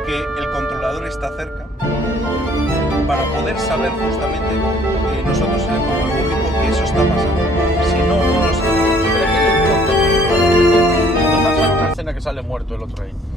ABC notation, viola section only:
X:1
M:4/4
L:1/16
Q:1/4=142
K:Dm
V:1 name="Viola section"
z16 | [F,F] [A,D] [F,F] [A,D] [F,F] [A,D] [F,F] [A,D] [E,G] [G,E] [E,G] [G,E] [E,G] [G,E] [E,G] [G,E] | [G,G] [A,E] [G,G] [A,E] [G,G] [A,E] [G,G] [A,E] [G,G] [A,E] [G,G] [A,E] [G,G] [A,E] [G,G] [A,E] | [F,F] [A,D] [F,F] [A,D] [F,F] [A,D] [F,F] [A,D] [G,G] [A,E] [G,G] [A,E] [G,G] [A,E] [G,G] [A,E] |
[F,F] [A,D] [F,F] [A,D] [F,F] [A,D] [F,F] [A,D] [F,F] [A,D] [F,F] [A,D] [F,F] [A,D] [F,F] [A,D] | [A,G]2 [A,G]2 [A,G]2 [A,G]2 [A,G]2 [A,G]2 [A,G]2 [A,G]2 | [A,F]2 [A,F]2 [A,F]2 [A,F]2 [B,_E]2 [B,E]2 [B,E]2 [B,E]2 |]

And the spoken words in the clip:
Que el controlador está cerca para poder saber justamente eh, nosotros como el público que eso está pasando. Si no, no lo sabemos. ¿Pero a quién le importa el controlador de mierda? Si total sale una escena que sale muerto el otro ahí.